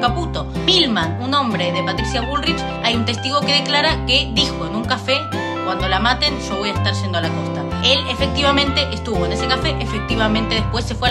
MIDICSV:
0, 0, Header, 1, 4, 480
1, 0, Start_track
1, 0, Key_signature, 0, "major"
1, 0, Tempo, 477707
1, 67, Time_signature, 4, 2, 24, 8
1, 11145, End_track
2, 0, Start_track
2, 0, Title_t, "Clean electric guitar"
2, 0, Program_c, 0, 27
2, 0, Note_on_c, 0, 79, 99
2, 1225, Note_off_c, 0, 79, 0
2, 1749, Note_on_c, 0, 84, 90
2, 1981, Note_off_c, 0, 84, 0
2, 1996, Note_on_c, 0, 81, 88
2, 2109, Note_off_c, 0, 81, 0
2, 2121, Note_on_c, 0, 79, 89
2, 2233, Note_off_c, 0, 79, 0
2, 2233, Note_on_c, 0, 81, 86
2, 2347, Note_off_c, 0, 81, 0
2, 2358, Note_on_c, 0, 79, 78
2, 2470, Note_off_c, 0, 79, 0
2, 2479, Note_on_c, 0, 76, 81
2, 2590, Note_off_c, 0, 76, 0
2, 2605, Note_on_c, 0, 79, 89
2, 2716, Note_off_c, 0, 79, 0
2, 2716, Note_on_c, 0, 76, 92
2, 2832, Note_off_c, 0, 76, 0
2, 2832, Note_on_c, 0, 74, 88
2, 2950, Note_off_c, 0, 74, 0
2, 2950, Note_on_c, 0, 76, 90
2, 3182, Note_off_c, 0, 76, 0
2, 3194, Note_on_c, 0, 79, 98
2, 4122, Note_off_c, 0, 79, 0
2, 5107, Note_on_c, 0, 76, 84
2, 5341, Note_off_c, 0, 76, 0
2, 5345, Note_on_c, 0, 81, 94
2, 5580, Note_off_c, 0, 81, 0
2, 5588, Note_on_c, 0, 76, 92
2, 5821, Note_off_c, 0, 76, 0
2, 5825, Note_on_c, 0, 74, 102
2, 6525, Note_off_c, 0, 74, 0
2, 6536, Note_on_c, 0, 74, 89
2, 6658, Note_off_c, 0, 74, 0
2, 6666, Note_on_c, 0, 69, 101
2, 6784, Note_off_c, 0, 69, 0
2, 6786, Note_on_c, 0, 72, 96
2, 7718, Note_off_c, 0, 72, 0
2, 7746, Note_on_c, 0, 60, 53
2, 7755, Note_on_c, 0, 69, 75
2, 7971, Note_off_c, 0, 60, 0
2, 7983, Note_off_c, 0, 69, 0
2, 7987, Note_on_c, 0, 72, 82
2, 7991, Note_on_c, 0, 64, 51
2, 8435, Note_off_c, 0, 64, 0
2, 8474, Note_on_c, 0, 77, 98
2, 8476, Note_off_c, 0, 72, 0
2, 8480, Note_on_c, 0, 69, 80
2, 8694, Note_off_c, 0, 77, 0
2, 8698, Note_off_c, 0, 69, 0
2, 8706, Note_on_c, 0, 77, 83
2, 8712, Note_on_c, 0, 69, 70
2, 9038, Note_off_c, 0, 77, 0
2, 9038, Note_on_c, 0, 76, 83
2, 9154, Note_off_c, 0, 76, 0
2, 9157, Note_off_c, 0, 69, 0
2, 9438, Note_on_c, 0, 67, 80
2, 9441, Note_on_c, 0, 76, 89
2, 9880, Note_off_c, 0, 67, 0
2, 9921, Note_on_c, 0, 65, 66
2, 9928, Note_off_c, 0, 76, 0
2, 9941, Note_on_c, 0, 74, 86
2, 10362, Note_off_c, 0, 65, 0
2, 10400, Note_off_c, 0, 74, 0
2, 10404, Note_on_c, 0, 64, 57
2, 10412, Note_on_c, 0, 72, 76
2, 10843, Note_off_c, 0, 64, 0
2, 10847, Note_off_c, 0, 72, 0
2, 11145, End_track
3, 0, Start_track
3, 0, Title_t, "Steel-string acoustic guitar"
3, 0, Program_c, 1, 25
3, 76, Note_on_c, 1, 48, 80
3, 550, Note_on_c, 1, 52, 83
3, 553, Note_on_c, 1, 55, 84
3, 557, Note_on_c, 1, 60, 77
3, 563, Note_on_c, 1, 64, 86
3, 779, Note_off_c, 1, 52, 0
3, 781, Note_off_c, 1, 55, 0
3, 783, Note_off_c, 1, 60, 0
3, 786, Note_off_c, 1, 64, 0
3, 797, Note_on_c, 1, 64, 62
3, 811, Note_on_c, 1, 60, 54
3, 984, Note_off_c, 1, 48, 0
3, 1023, Note_off_c, 1, 64, 0
3, 1030, Note_off_c, 1, 60, 0
3, 1036, Note_on_c, 1, 43, 90
3, 1510, Note_on_c, 1, 52, 81
3, 1515, Note_on_c, 1, 55, 84
3, 1520, Note_on_c, 1, 60, 88
3, 1525, Note_on_c, 1, 64, 84
3, 1944, Note_off_c, 1, 43, 0
3, 1965, Note_off_c, 1, 52, 0
3, 1968, Note_off_c, 1, 55, 0
3, 1970, Note_off_c, 1, 60, 0
3, 1973, Note_off_c, 1, 64, 0
3, 1988, Note_on_c, 1, 48, 79
3, 2472, Note_on_c, 1, 52, 78
3, 2482, Note_on_c, 1, 55, 86
3, 2482, Note_on_c, 1, 60, 89
3, 2487, Note_on_c, 1, 64, 83
3, 2900, Note_off_c, 1, 48, 0
3, 2926, Note_off_c, 1, 52, 0
3, 2931, Note_off_c, 1, 55, 0
3, 2931, Note_off_c, 1, 60, 0
3, 2934, Note_off_c, 1, 64, 0
3, 2952, Note_on_c, 1, 43, 92
3, 3431, Note_on_c, 1, 52, 92
3, 3436, Note_on_c, 1, 55, 89
3, 3438, Note_on_c, 1, 60, 91
3, 3443, Note_on_c, 1, 64, 98
3, 3862, Note_off_c, 1, 43, 0
3, 3886, Note_off_c, 1, 52, 0
3, 3888, Note_off_c, 1, 55, 0
3, 3889, Note_off_c, 1, 60, 0
3, 3892, Note_off_c, 1, 64, 0
3, 3907, Note_on_c, 1, 48, 89
3, 4380, Note_on_c, 1, 52, 75
3, 4388, Note_on_c, 1, 55, 81
3, 4389, Note_on_c, 1, 60, 84
3, 4399, Note_on_c, 1, 64, 83
3, 4820, Note_off_c, 1, 48, 0
3, 4840, Note_off_c, 1, 52, 0
3, 4845, Note_off_c, 1, 55, 0
3, 4845, Note_off_c, 1, 60, 0
3, 4850, Note_off_c, 1, 64, 0
3, 4863, Note_on_c, 1, 43, 87
3, 5345, Note_on_c, 1, 52, 82
3, 5351, Note_on_c, 1, 55, 98
3, 5358, Note_on_c, 1, 60, 95
3, 5361, Note_on_c, 1, 64, 94
3, 5778, Note_off_c, 1, 43, 0
3, 5803, Note_off_c, 1, 52, 0
3, 5806, Note_off_c, 1, 55, 0
3, 5809, Note_off_c, 1, 60, 0
3, 5811, Note_off_c, 1, 64, 0
3, 5828, Note_on_c, 1, 48, 90
3, 6294, Note_on_c, 1, 52, 81
3, 6301, Note_on_c, 1, 55, 96
3, 6304, Note_on_c, 1, 60, 80
3, 6310, Note_on_c, 1, 64, 92
3, 6529, Note_off_c, 1, 64, 0
3, 6532, Note_off_c, 1, 52, 0
3, 6535, Note_off_c, 1, 55, 0
3, 6537, Note_off_c, 1, 60, 0
3, 6542, Note_on_c, 1, 64, 59
3, 6555, Note_on_c, 1, 60, 50
3, 6740, Note_off_c, 1, 48, 0
3, 6775, Note_off_c, 1, 64, 0
3, 6782, Note_off_c, 1, 60, 0
3, 6789, Note_on_c, 1, 43, 92
3, 7266, Note_on_c, 1, 52, 80
3, 7272, Note_on_c, 1, 55, 93
3, 7276, Note_on_c, 1, 60, 86
3, 7280, Note_on_c, 1, 64, 98
3, 7701, Note_off_c, 1, 43, 0
3, 7723, Note_off_c, 1, 52, 0
3, 7726, Note_off_c, 1, 55, 0
3, 7728, Note_off_c, 1, 60, 0
3, 7730, Note_off_c, 1, 64, 0
3, 7748, Note_on_c, 1, 41, 77
3, 8221, Note_on_c, 1, 53, 73
3, 8228, Note_on_c, 1, 57, 81
3, 8230, Note_on_c, 1, 60, 82
3, 8237, Note_on_c, 1, 65, 90
3, 8660, Note_off_c, 1, 41, 0
3, 8681, Note_off_c, 1, 53, 0
3, 8684, Note_off_c, 1, 57, 0
3, 8685, Note_off_c, 1, 60, 0
3, 8689, Note_off_c, 1, 65, 0
3, 8710, Note_on_c, 1, 48, 79
3, 9179, Note_on_c, 1, 53, 84
3, 9188, Note_on_c, 1, 57, 86
3, 9191, Note_on_c, 1, 60, 94
3, 9197, Note_on_c, 1, 65, 87
3, 9621, Note_off_c, 1, 48, 0
3, 9640, Note_off_c, 1, 53, 0
3, 9644, Note_off_c, 1, 57, 0
3, 9646, Note_off_c, 1, 60, 0
3, 9649, Note_off_c, 1, 65, 0
3, 9662, Note_on_c, 1, 48, 81
3, 10139, Note_on_c, 1, 52, 72
3, 10148, Note_on_c, 1, 55, 70
3, 10153, Note_on_c, 1, 60, 87
3, 10157, Note_on_c, 1, 64, 83
3, 10577, Note_off_c, 1, 48, 0
3, 10600, Note_off_c, 1, 52, 0
3, 10604, Note_off_c, 1, 55, 0
3, 10607, Note_off_c, 1, 60, 0
3, 10609, Note_off_c, 1, 64, 0
3, 10625, Note_on_c, 1, 43, 85
3, 11106, Note_on_c, 1, 52, 83
3, 11112, Note_on_c, 1, 55, 92
3, 11145, Note_off_c, 1, 43, 0
3, 11145, Note_off_c, 1, 52, 0
3, 11145, Note_off_c, 1, 55, 0
3, 11145, End_track
4, 0, Start_track
4, 0, Title_t, "Fingered electric bass"
4, 0, Program_c, 2, 33
4, 76, Note_on_c, 2, 36, 88
4, 894, Note_off_c, 2, 36, 0
4, 1019, Note_on_c, 2, 43, 74
4, 1845, Note_off_c, 2, 43, 0
4, 1986, Note_on_c, 2, 36, 93
4, 2809, Note_off_c, 2, 36, 0
4, 2954, Note_on_c, 2, 43, 87
4, 3774, Note_off_c, 2, 43, 0
4, 3913, Note_on_c, 2, 36, 101
4, 4733, Note_off_c, 2, 36, 0
4, 4870, Note_on_c, 2, 43, 86
4, 5691, Note_off_c, 2, 43, 0
4, 5823, Note_on_c, 2, 36, 96
4, 6647, Note_off_c, 2, 36, 0
4, 6788, Note_on_c, 2, 43, 84
4, 7610, Note_off_c, 2, 43, 0
4, 7754, Note_on_c, 2, 41, 84
4, 8217, Note_off_c, 2, 41, 0
4, 8233, Note_on_c, 2, 39, 94
4, 8697, Note_off_c, 2, 39, 0
4, 8715, Note_on_c, 2, 40, 86
4, 9177, Note_off_c, 2, 40, 0
4, 9191, Note_on_c, 2, 38, 86
4, 9655, Note_off_c, 2, 38, 0
4, 9671, Note_on_c, 2, 36, 78
4, 10135, Note_off_c, 2, 36, 0
4, 10143, Note_on_c, 2, 33, 89
4, 10611, Note_off_c, 2, 33, 0
4, 10625, Note_on_c, 2, 35, 88
4, 11092, Note_off_c, 2, 35, 0
4, 11101, Note_on_c, 2, 36, 85
4, 11145, Note_off_c, 2, 36, 0
4, 11145, End_track
0, 0, End_of_file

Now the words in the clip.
Caputo. Milman, un hombre de Patricia Bullrich, hay un testigo que declara que dijo en un café cuando la maten, yo voy a estar yendo a la costa. Él efectivamente estuvo en ese café, efectivamente después se fue a